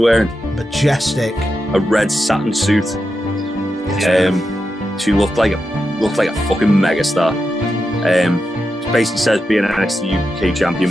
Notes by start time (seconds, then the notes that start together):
0.12 D2 D3 A3 D4 F4 A4 D5
0.43 D2 D4
0.73 D2 D3 A3 D5
1.06 D2 D3 A3 D4
1.37 D2 D3 F4
1.68 D2 D3 A3 D4
1.99 D3
2.30 D2 D3 A3 D4
2.62 G2 G3 B3 D4 G4 B4
2.93 G2 B3 G4
3.24 G2 G3 D4
3.55 G2 G3 B3 D4
3.87 G2 G3 D4
4.18 G2 G3 B3 D4 G4
4.49 G3
4.80 G2 G3 B3 D4
5.11 D2 D3 A3 D4 F4 D5
5.43 D2 D3 D4
5.74 D3 A3
6.05 D3 A3 D4
6.36 D2 D3 F4
6.68 D3 A3 D4
6.99 D3
7.30 D3 A3 D4
7.61 A#2 A#3 F4
7.92 A#2 D4 A#4
8.23 A#2 A#3 F4 A#4
8.54 A#2 A#3 D4 F4
8.86 A#2 A#3 F4
9.17 A#2 A#3 D4 F4
9.50 A#3
9.80 A#2 A#3 D4 F4 C5
10.12 D2 D3 A3 D4 F4 D5
10.43 D2 D3 D4
10.74 D3 A3